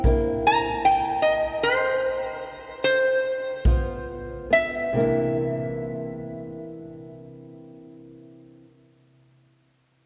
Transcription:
<<
  \new Staff \with { instrumentName = "Resonator guitar played with a steel bar" } { \time 12/8 \key c \mixolydian \tempo 4. = 46 g''16 r16 bes''8 g''8 ees''8 c''4. c''4 r4 e''8 | r1. | }
  \new Staff \with { instrumentName = "Steel-string acoustic guitar" } { \time 12/8 \key c \mixolydian <c bes d' e'>4 r2. r8 <des ces' f'>4 ces'8 | <c e bes d' e'>1. | }
  \new DrumStaff \with { instrumentName = "Drums" } \drummode { \time 12/8 bd4. r4. r4. bd4. | r4. r4. r4. r4. | }
>>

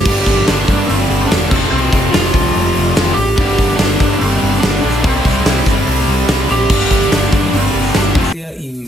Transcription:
<<
  \new Staff \with { instrumentName = "Lead electric guitar" } { \time 4/4 \key g \dorian \tempo 4 = 144 g'4 d'4 c'4 d'8 c'8 | c'4 f'2~ f'8 g'8~ | g'4 d'4 c'4 d'8 d'8 | c'4. r2 g'8~ |
g'4 d'4 c'4 d'8 c'8 | }
  \new Staff \with { instrumentName = "Distorted electric guitar" } { \clef bass \time 4/4 \key g \dorian <g, d g bes d'>2.~ <g, d g bes d'>8 <f, c f a c'>8~ | <f, c f a c'>2.~ <f, c f a c'>8 r8 | <g, d g bes d'>1 | <c g c' e'>1 |
<g, d g bes d'>2.~ <g, d g bes d'>8 <f, c f a c'>8 | }
  \new Staff \with { instrumentName = "Distorted electric guitar" } { \clef bass \time 4/4 \key g \dorian <g, d g>2.~ <g, d g>8 <f, c f>8~ | <f, c f>2. <f, c f>8 r8 | <g, d g>2.~ <g, d g>8 <g, d g>8 | <c g c'>2.~ <c g c'>8 <c g c'>8 |
<g, d g>2.~ <g, d g>8 <f, c f>8 | }
  \new Staff \with { instrumentName = "Picked electric bass" } { \clef bass \time 4/4 \key g \dorian g,,8 g,,8 g,,8 g,8 g,,8 g,,8 e,,8 f,,8 | c,8 f,,8 f,,8 c,8 f,,8 f,,8 f,,8 a,,8 | g,,8 g,,8 g,,8 g,8 g,,8 g,,8 g,,8 bes,,8 | c,8 c,8 c,8 g,,8 c,8 c,8 c,8 bes,,8 |
g,,8 g,,8 g,,8 g,8 g,,8 g,,8 g,,8 f,,8 | }
  \new DrumStaff \with { instrumentName = "Drums" } \drummode { \time 4/4 <cymc bd>8 <hho bd>8 <hho sn>8 <hho bd>8 hho8 hho8 <hho sn>8 <cymc bd>8 | r8 <hho bd>8 <hho sn>8 <hho bd>8 hho8 hho8 <hho sn>8 hho8 | <hho bd>8 <hho bd>8 <hho sn>8 <hho bd>8 hho8 hho8 <hho sn>8 hho8 | <hho bd>8 <hho bd>8 <hho sn>8 <hho bd>8 hho8 hho8 <hho sn>8 hho8 |
<cymc bd>8 <hho bd>8 <hho sn>8 <hho bd>8 hho8 hho8 <hho sn>8 <hho bd>8 | }
>>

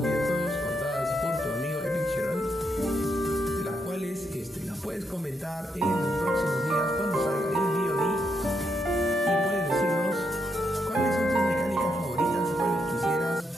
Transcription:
<<
  \new Staff \with { instrumentName = "Clarinet" } { \time 6/8 \key g \dorian \tempo 4. = 46 c''8 d''8 e''8 d''8 c''8 a'8 | g'4. r4. | bes'4. g'4. | d''4. c''8 bes'8 a'8 |
c''4 r8 bes'4. | }
  \new Staff \with { instrumentName = "Grand piano" } { \time 6/8 \key g \dorian << { <d, a d' g' a'>2. | <g, bes d' g' a'>2. | <bes' bes''>8 <c'' c'''>8 <d'' d'''>8 <c'' c'''>8 <bes' bes''>8 <a' a''>8~ | <a' a''>8 <f' f''>8 <g' g''>8 <a' a''>4. |
<aes' aes''>8 <bes' bes''>8 <c'' c'''>8 <bes' bes''>8 <aes' aes''>8 <g' g''>8 | } \\ { r2. | r2. | g,4. <e' g'>4. | g,4. <d' f'>4. |
f,4. <d' f'>4. | } >> }
>>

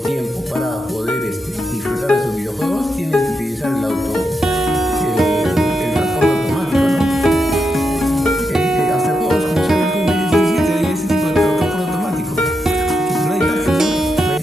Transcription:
<<
  \new Staff \with { instrumentName = "Steel-string acoustic guitar" } { \time 4/4 \key fis \mixolydian \tempo 4 = 117 r1 | r1 | r8 fis'4. dis'8 cis'16 dis'8. fis'8 | e'8 dis'8 cis'8 cis'8 e'8 gis'4 r8 |
r8 fis'4. dis'8 cis'16 dis'8. fis'8 | e'8 dis'8 cis'8 dis'8 dis'8 fis'4 r8 | r8 fis'4. dis'8 cis'16 dis'8. fis'8 | }
  \new Staff \with { instrumentName = "Ukulele" } { \time 4/4 \key fis \mixolydian ais'4 dis'4 ais'4 dis'8 fis'8 | gis'4 cis'4 gis'4 cis'8 e'8 | ais'4 dis'8 dis'8 ais'8 fis'8 dis'8 dis'8 | gis'4 cis'8 cis'8 gis'8 e'8 cis'8 cis'8 |
ais'4 dis'8 dis'8 ais'8 fis'8 dis'8 dis'8 | gis'4 dis'8 dis'8 gis'8 fis'8 dis'8 dis'8 | ais'4 dis'8 dis'8 ais'8 fis'8 dis'8 dis'8 | }
>>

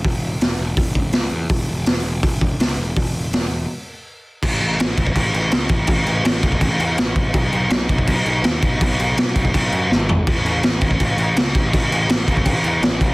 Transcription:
<<
  \new Staff \with { instrumentName = "Picked electric bass" } { \clef bass \time 4/4 \key e \major \tempo 4 = 164 e,,4 e,,8 e,,8 e,,8 e,,8 cis,8 e,8 | e,,8 e,,8 e,,8 e,,8 e,,4 cis,8 e,,8 | e,,4 e,,8 e,,8 r2 | a,,8 a,,8 a,,8 a,,8 a,,8 a,,8 cis,8 a,,8 |
a,,8 a,,8 a,,8 a,,8 a,,8 e,8 a,,4 | b,,8 b,,8 b,,8 b,,8 b,,8 b,,8 dis,8 b,,8 | b,,8 b,,8 b,,8 b,,8 b,,8 fis,8 gis,,4 | a,,8 a,,8 a,,8 a,,8 a,,8 a,,8 cis,8 a,,8 |
a,,8 a,,8 a,,8 a,,8 a,,8 e,8 a,,4 | }
  \new DrumStaff \with { instrumentName = "Drums" } \drummode { \time 4/4 <hho bd>4 <hho sn>4 <hho bd>8 bd8 <hho sn>4 | <hho bd>4 <hho sn>4 <hho bd>8 bd8 <hho sn>4 | <hho bd>4 <hho sn>4 r4 r4 | <cymc bd>8 cymc8 <cymc sn>8 <cymc bd>16 bd16 <cymc bd>8 cymc8 <cymc sn>8 <cymc bd>8 |
<cymc bd>8 cymc8 <cymc sn>8 <cymc bd>16 bd16 <cymc bd>8 cymc8 <cymc sn>8 <cymc bd>8 | <cymc bd>8 cymc8 <cymc sn>8 <cymc bd>16 bd16 <cymc bd>8 cymc8 <cymc sn>8 <cymc bd>8 | <cymc bd>8 cymc8 <cymc sn>8 <cymc bd>16 bd16 <cymc bd>8 cymc8 sn8 tomfh8 | <cymc bd>8 cymc8 <cymc sn>8 <cymc bd>16 bd16 <cymc bd>8 cymc8 <cymc sn>8 <cymc bd>8 |
<cymc bd>8 cymc8 <cymc sn>8 <cymc bd>16 bd16 <cymc bd>8 cymc8 <cymc sn>8 <cymc bd>8 | }
>>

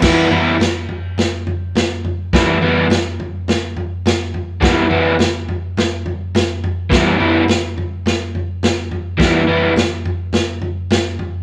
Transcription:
<<
  \new Staff \with { instrumentName = "Overdriven electric guitar" } { \time 4/4 \key e \minor \tempo 4 = 105 <e g b e'>8 <e g b e'>8 r2. | <e g b e'>8 <e g b e'>8 r2. | <e g b e'>8 <e g b e'>8 r2. | <e g b e'>8 <e g b e'>8 r2. |
<e g b e'>8 <e g b e'>8 r2. | }
  \new DrumStaff \with { instrumentName = "Drums" } \drummode { \time 4/4 <cymc bd sn tomfh>8 tomfh8 <sn tomfh>8 tomfh8 <sn tomfh>8 tomfh8 <sn tomfh>8 tomfh8 | <bd sn tomfh>8 tomfh8 <sn tomfh>8 tomfh8 <sn tomfh>8 tomfh8 <sn tomfh>8 tomfh8 | <bd sn tomfh>8 tomfh8 <sn tomfh>8 tomfh8 <sn tomfh>8 tomfh8 <sn tomfh>8 tomfh8 | <bd sn tomfh>8 tomfh8 <sn tomfh>8 tomfh8 <sn tomfh>8 tomfh8 <sn tomfh>8 tomfh8 |
<bd sn tomfh>8 tomfh8 <sn tomfh>8 tomfh8 <sn tomfh>8 tomfh8 <sn tomfh>8 tomfh8 | }
>>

